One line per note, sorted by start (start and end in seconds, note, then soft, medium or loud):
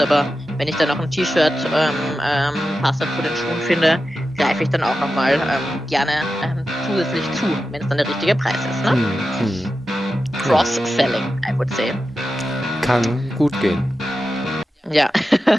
0.03 0.26 C2 loud
0.27 0.45 C2 medium
0.49 0.67 C2 medium
0.72 0.94 G2 loud
0.95 1.13 C2 medium
1.18 1.63 C2 medium
1.64 1.86 D#2 loud
1.88 2.08 C2 loud
2.10 2.28 C2 medium
2.33 2.51 C2 medium
2.55 2.77 G2 loud
2.78 2.96 C2 medium
3.00 3.24 C2 loud
3.24 3.69 A#2 medium
3.70 3.92 C2 loud
3.93 4.11 C2 medium
4.16 4.34 C2 medium
4.38 4.60 G2 loud
4.60 4.79 C2 medium
4.84 5.28 C2 loud
5.29 5.51 D#2 loud
5.51 5.74 C2 loud
5.75 5.93 C2 medium
5.98 6.17 C2 medium
6.21 6.43 G2 loud
6.43 6.62 C2 medium
6.67 7.12 C2 loud
7.14 7.35 D#2 loud
7.35 7.57 C2 loud
7.59 7.77 C2 medium
7.82 8.00 C2 medium
8.05 8.26 G2 loud
8.27 8.46 C2 medium
8.49 8.95 C2 medium
8.96 9.18 D#2 loud
9.18 9.41 C2 loud
9.42 9.60 C2 medium
9.65 9.83 C2 medium
9.88 10.10 G2 loud
10.12 10.30 C2 medium
10.33 10.56 C2 medium
10.57 11.02 A#2 medium
11.04 11.25 C2 loud
11.26 11.44 C2 medium
11.48 11.66 C2 medium
11.71 11.92 G2 loud
11.93 12.12 C2 medium
12.17 12.62 C2 loud
12.62 12.84 D#2 loud
12.86 13.07 C2 loud
13.08 13.26 C2 medium
13.31 13.49 C2 medium
13.53 13.76 G2 loud
13.77 13.95 C2 medium
14.00 14.44 C2 medium
14.45 14.63 D#2 loud